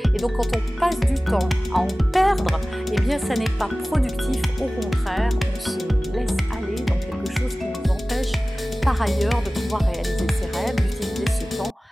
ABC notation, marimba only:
X:1
M:4/4
L:1/16
Q:"Swing 16ths" 1/4=123
K:F#m
V:1 name="Marimba"
F z A z E z F z c z F z F z A z | E z F z c z F z F z A z E z F z | c z F z F z A z E z F z c z F z | F z A z E z F z c z C z F z e C |
G z A z e z A z A z c z G z A z | e z A z A z c z G z A z e z A z |]